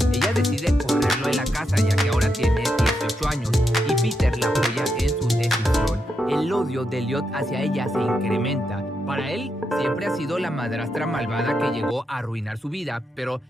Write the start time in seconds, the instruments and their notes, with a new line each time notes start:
Already playing: wobble bass G2
0.00 nylon-string guitar B3, kick, closed hi-hat, shaker
0.14 closed hi-hat, shaker
0.23 clap, shaker
0.36 nylon-string guitar B3, cross-stick, closed hi-hat, shaker
0.45 closed hi-hat, shaker
0.58 closed hi-hat, shaker
0.67 wobble bass G1, nylon-string guitar D4, kick, shaker
0.80 cross-stick, shaker
0.89 tine electric piano B3 F#4 G4 A4, nylon-string guitar D4, closed hi-hat, shaker
1.02 wobble bass G2, tine electric piano B3 F#4 G4 A4, closed hi-hat, shaker
1.11 clap, shaker
1.24 tine electric piano B3 F#4 G4 A4, closed hi-hat
1.33 nylon-string guitar C4, closed hi-hat, shaker
1.46 wobble bass D1, closed hi-hat, shaker
1.55 closed hi-hat, shaker
1.68 wobble bass G2, shaker
1.77 nylon-string guitar A3, closed hi-hat, shaker
1.91 closed hi-hat, shaker
1.99 clap, shaker
2.12 kick, cross-stick, closed hi-hat, shaker
2.21 nylon-string guitar A3, closed hi-hat, shaker
2.35 closed hi-hat, shaker
2.43 wobble bass A#1, nylon-string guitar A#4, kick, shaker
2.57 cross-stick
2.65 tine electric piano D4 A4 A#4 C5, closed hi-hat, shaker
2.79 wobble bass A#2, tine electric piano D4 A4 A#4 C5, kick, closed hi-hat, shaker
2.87 nylon-string guitar A#4, clap, shaker
3.01 tine electric piano D4 A4 A#4 C5, closed hi-hat
3.09 closed hi-hat, shaker
3.23 wobble bass F1, closed hi-hat, shaker
3.32 closed hi-hat, shaker
3.45 wobble bass A#2, shaker
3.53 nylon-string guitar A4, kick, closed hi-hat, shaker
3.67 closed hi-hat, shaker
3.76 clap, shaker
3.89 nylon-string guitar G4, cross-stick, closed hi-hat, shaker
3.98 closed hi-hat, shaker
4.11 closed hi-hat, shaker
4.20 wobble bass A#1, nylon-string guitar A#4, kick, shaker
4.33 cross-stick, shaker
4.42 tine electric piano D4 A4 A#4 C5, nylon-string guitar A#4, closed hi-hat, shaker
4.55 wobble bass A#2, tine electric piano D4 A4 A#4 C5, closed hi-hat, shaker
4.64 clap, shaker
4.77 tine electric piano D4 A4 A#4 C5, closed hi-hat, shaker
4.86 nylon-string guitar A4, closed hi-hat, shaker
4.99 wobble bass F1, kick, closed hi-hat, shaker
5.08 closed hi-hat, shaker
5.21 wobble bass A#2, shaker
5.30 nylon-string guitar F4, closed hi-hat, shaker
5.43 closed hi-hat, shaker
5.52 clap, shaker
5.65 tine electric piano D4 A4 A#4 C5, kick, cross-stick, closed hi-hat, shaker
5.74 wobble bass F1, tine electric piano D4 A4 A#4 C5, nylon-string guitar E4, closed hi-hat, shaker
5.87 wobble bass A#1, closed hi-hat, shaker
5.96 analog synth pad G2 B3 D4 F#4 A4, ambient pad G3
6.10 cross-stick
6.15 tine electric piano B3 F#4 G4 A4, ambient pad A5
6.32 tine electric piano B3 F#4 G4 A4, ambient pad D5
6.54 tine electric piano B3 F#4 G4 A4
7.42 cross-stick
7.86 cross-stick
7.95 tine electric piano B3 F#4 G4 A4
8.08 tine electric piano B3 F#4 G4 A4
8.30 tine electric piano B3 F#4 G4 A4
9.18 cross-stick
9.49 analog synth pad A#2 C4 D4 F4, ambient pad A#3
9.63 cross-stick
9.71 tine electric piano D4 A4 A#4 C5
9.84 tine electric piano D4 A4 A#4 C5
10.07 tine electric piano D4 A4 A#4 C5, ambient pad F5
10.16 ambient pad C6
10.95 cross-stick
11.26 analog synth pad G4
11.39 cross-stick
11.48 tine electric piano D4 A4 A#4 C5
11.61 tine electric piano D4 A4 A#4 C5
11.83 tine electric piano D4 A4 A#4 C5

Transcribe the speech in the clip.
Ella decide correrlo de la casa ya que ahora tiene 18 años y Peter la apoya en su decisión. El odio de Elliot hacia ella se incrementa. Para él siempre ha sido la madrastra malvada que llegó a arruinar su vida, pero